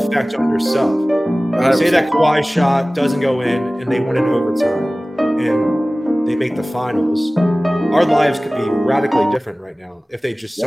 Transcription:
Already playing: G#3 A#3 D4
0.37 D#2
0.66 G4 C5
0.81 G3 C4 D#4
1.09 G4 A#4 D5
1.25 A#1
1.53 G4 C5 D#5
1.68 G3 C4 D#4
1.96 G5
2.12 D2 F5 B5
2.55 F3 C4 D4
3.00 G2 B3
3.44 G3 B3 F4
3.87 C2 C3
4.07 A#4
4.16 D#4 G4 C5
4.31 A#3 C4 D#4
4.60 G4 A#4 D5
4.75 G1
5.18 A#3 C4 D#4 D#5
5.48 D#4 G4 C5
5.62 G1 G2
6.05 A#3 C4 D#4
6.50 G1
6.92 A#3 C4 D#4
7.36 F2 F3 G4 G#4 D#5
7.65 G4 G#4 D#5
7.80 G#3 A#3 D#4 F4 G4
8.09 G#4 A#4 F5
8.24 C2
8.51 G4 G#4 D#5
8.68 G#3 A#3 D#4 F4 G4
8.95 G5
9.12 G#2 C4 D5 F#5 A#5

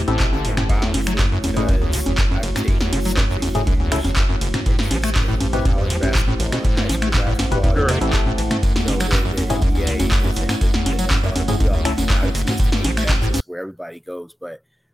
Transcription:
Already playing: A3 E4 G4 C5
0.08 A1 A2 C4 E4 G4 A4, closed hi-hat, high conga
0.19 B2, kick, clap, closed hi-hat
0.33 D3, high conga
0.45 F#1 G2, open hi-hat
0.57 A2, finger snap, snare, closed hi-hat, mid tom, high conga
0.69 F#2 F#4 C#5, kick, closed hi-hat, ride
0.82 E2, snare
0.94 F#1 E3, open hi-hat, ride, high conga
1.07 F#3, finger snap, closed hi-hat
1.19 F#2, kick, clap, closed hi-hat, mid tom, ride, high conga
1.32 F#1 F#2
1.44 E2, open hi-hat, ride, high conga
1.56 G#2 A3 C#4 E4 G#4, closed hi-hat, mid tom
1.69 C#2 F#2, kick, closed hi-hat, ride, high conga
1.82 E2
1.93 E3, open hi-hat, ride
2.06 F#1 E2, closed hi-hat, high conga
2.18 F#2, kick, clap, closed hi-hat, ride
2.31 F#2, high conga
2.43 F#1, open hi-hat, ride
2.56 G#2, finger snap, snare, closed hi-hat, high conga
2.68 F#2, kick, closed hi-hat, ride
2.81 E2, snare
2.93 F#1 E3, open hi-hat, ride, high conga
3.05 F#3, closed hi-hat
3.17 F#2, kick, clap, closed hi-hat, mid tom, ride, high conga
3.30 F#1 F#2
3.42 E2, open hi-hat, ride, high conga
3.55 G#2 A3 C#4 E4 G#4, closed hi-hat, mid tom
3.67 C#2 F#2, kick, closed hi-hat, ride, high conga
3.80 E2
3.92 E3 A3 C#4 E4 A4, finger snap, open hi-hat, ride
4.04 F#1 E2, closed hi-hat, high conga
4.16 F#2, kick, clap, closed hi-hat, ride
4.29 F#2, high conga
4.41 F#1, open hi-hat, ride
4.54 G#2, finger snap, snare, closed hi-hat, mid tom, high conga
4.66 A2 A3 E4 G4 C5, kick, closed hi-hat, ride
4.79 G2, snare
4.91 A1 G3, open hi-hat, ride, high conga
5.04 A3, finger snap, closed hi-hat
5.15 A2, kick, clap, closed hi-hat, mid tom, ride, high conga
5.28 A1 A2
5.40 G2, open hi-hat, ride, high conga
5.53 B2 C4 E4 G4 B4, closed hi-hat, mid tom
5.65 E2 A2, kick, closed hi-hat, ride, high conga
5.78 G2
5.90 G3, open hi-hat, ride
6.03 A1 G2, closed hi-hat, high conga
6.14 A2, kick, clap, closed hi-hat, ride
6.28 A2, high conga
6.40 A1, open hi-hat, ride
6.52 B2, finger snap, snare, closed hi-hat, high conga
6.64 A2 F#5, kick, closed hi-hat, ride
6.77 G2, snare, clap
6.89 A1 G3, open hi-hat, ride, high conga
7.02 A3, finger snap, closed hi-hat
7.14 A2, kick, clap, closed hi-hat, mid tom, ride, high conga
7.27 A1 A2
7.39 G2, snare, open hi-hat, ride, high conga
7.51 B2 C4 E4 G4 B4, kick, closed hi-hat, mid tom
7.63 E2 A2, kick, closed hi-hat, ride, high conga
7.76 G2
7.88 C3, finger snap, open hi-hat, ride
8.01 A1 C4 E4 G4 A4, closed hi-hat, high conga
8.13 A2, kick, clap, closed hi-hat, ride
8.26 A2, high conga
8.38 A1 E3, open hi-hat, ride
8.51 A3, finger snap, snare, closed hi-hat, mid tom, high conga
8.63 F#2 C#5, kick, closed hi-hat, ride, tambourine
8.75 E2, snare, tambourine
8.88 F#1 E3, open hi-hat, ride, high conga
9.00 F#3, finger snap, closed hi-hat, tambourine
9.12 F#2, kick, clap, closed hi-hat, mid tom, ride, tambourine, high conga
9.25 F#1 F#2, tambourine
9.37 E2, open hi-hat, ride, high conga
9.50 G#2 A3 C#4 E4 G#4, closed hi-hat, mid tom, tambourine
9.61 C#2 F#2, kick, closed hi-hat, ride, tambourine, high conga
9.75 E2, tambourine
9.87 E3, open hi-hat, ride
9.99 F#1 E2, closed hi-hat, tambourine, high conga
10.11 F#2, kick, clap, closed hi-hat, ride, tambourine
10.24 F#2, tambourine, high conga
10.36 F#1, open hi-hat, ride
10.49 G#2, finger snap, snare, closed hi-hat, tambourine, high conga
10.61 F#2, kick, closed hi-hat, ride, tambourine
10.73 E2, snare, tambourine
10.86 F#1 E3, open hi-hat, ride, high conga
10.99 F#3, closed hi-hat, tambourine
11.10 F#2, kick, clap, closed hi-hat, mid tom, ride, tambourine, high conga
11.23 F#1 F#2, tambourine
11.35 E2, open hi-hat, ride, high conga
11.48 G#2 A3 C#4 E4 G#4, closed hi-hat, mid tom, tambourine
11.60 C#2 F#2, kick, closed hi-hat, ride, tambourine, high conga
11.73 E2, tambourine
11.85 E3 A3 C#4 E4 A4, finger snap, open hi-hat, ride
11.98 F#1 E2, closed hi-hat, tambourine, high conga
12.10 F#2, kick, clap, closed hi-hat, ride, tambourine
12.23 F#2, tambourine, high conga
12.35 F#1, open hi-hat, ride
12.47 G#2, finger snap, snare, closed hi-hat, mid tom, tambourine, high conga
12.59 A2 E4 G4 C5, kick, closed hi-hat, ride, tambourine
12.72 G2, snare, tambourine
12.84 A1 G3, open hi-hat, ride, high conga
12.97 A3, finger snap, closed hi-hat, tambourine
13.09 A2, kick, clap, closed hi-hat, mid tom, ride, tambourine, high conga
13.22 A1 A2, tambourine
13.34 G2, open hi-hat, ride, high conga

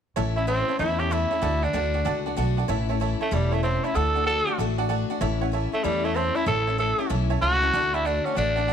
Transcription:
0.16 A1 A2 E3 A3 C#4 E4 C#5 E5 A5
0.36 A3 C#4 E4 C#5 E5 A5
0.47 A2 E3 A3 C4 C#4 E4 C#5 E5 A5
0.68 A3 C#4 E4 C#5 E5 A5
0.79 E2 E3 A3 C#4 E4 C#5 E5 A5
0.99 A3 C#4 E4 G4 C#5 E5 A5
1.10 A2 E3 A3 C#4 E4 C#5 E5 A5
1.31 A3 C#4 E4 C#5 E5 A5
1.42 D2 D3 A3 D4 F#4 D5 F#5 A5
1.62 A3 D4 F#4 D5 F#5 A5
1.73 D2 D3 A3 D4 F#4 D5 F#5 A5
1.94 A3 D4 F#4 D5 F#5 A5
2.05 C#2 D3 A3 D4 F#4 D5 F#5 A5
2.26 A3 D4 F#4 D5 F#5 A5
2.37 B1 D3 A3 D4 F#4 D5 F#5 A5
2.57 A3 D4 F#4 D5 F#5 A5
2.68 A1 A2 E3 A3 C#4 E4 C#5 E5 A5
2.89 A3 C#4 E4 C#5 E5 A5
3.00 E3 A3 C#4 E4 C#5 E5 A5
3.21 A3 C#4 E4 C#5 E5 A5
3.31 E1 A2 E3 G3 A3 C#4 E4 C#5 E5 A5
3.52 A3 C#4 E4 C#5 E5 A5
3.63 E3 A3 C4 C#4 E4 C#5 E5 A5
3.84 A3 C#4 E4 C#5 E5 A5
3.94 D2 D3 A3 D4 F#4 A4 D5 F#5 A5
4.14 A3 D4 F#4 D5 F#5 A5
4.26 D3 A3 D4 F#4 A4 D5 F#5 A5
4.46 A3 D4 F#4 D5 F#5 A5
4.58 A1 D3 A3 D4 F#4 D5 F#5 A5
4.78 A3 D4 F#4 D5 F#5 A5
4.89 D3 A3 D4 F#4 D5 F#5 A5
5.10 A3 D4 F#4 D5 F#5 A5
5.21 A1 A2 E3 A3 C#4 E4 C#5 E5 A5
5.41 A3 C#4 E4 C#5 E5 F#5
5.52 E3 A3 C#4 E4 C#5 E5 A5
5.72 A3 C#4 E4 C#5 E5 A5
5.83 E2 A2 E3 G3 A3 C#4 E4 C#5 E5 A5
6.04 A3 C#4 E4 C#5 E5 A5
6.15 E3 A3 C4 C#4 E4 C#5 E5 A5
6.35 A3 C#4 E4 C#5 E5 A5
6.46 A1 A2 E3 A3 C#4 E4 A4 C#5 E5 A5
6.67 A3 C#4 E4 C#5 E5 A5
6.78 E3 A3 C#4 E4 A4 C#5 E5 A5
6.98 A3 C#4 E4 C#5 E5 A5
7.09 B1 A2 E3 A3 C#4 E4 C#5 E5 A5
7.30 A3 C#4 E4 C#5 E5 A5
7.41 C#2 E3 A3 C#4 E4 F#4 C#5 E5 A5
7.62 A3 C#4 E4 C#5 E5 A5
7.73 D2 D3 A3 D4 F#4 D5 F#5 A5
7.94 A3 D4 E4 F#4 D5 F#5 A5
8.04 D3 A3 D4 F#4 D5 F#5 A5
8.25 A3 C#4 D4 F#4 D5 F#5 A5
8.35 A1 D3 A3 D4 F#4 D5 F#5 A5
8.56 A3 D4 F#4 D5 F#5 A5
8.67 D3 A3 D5 F#5 A5

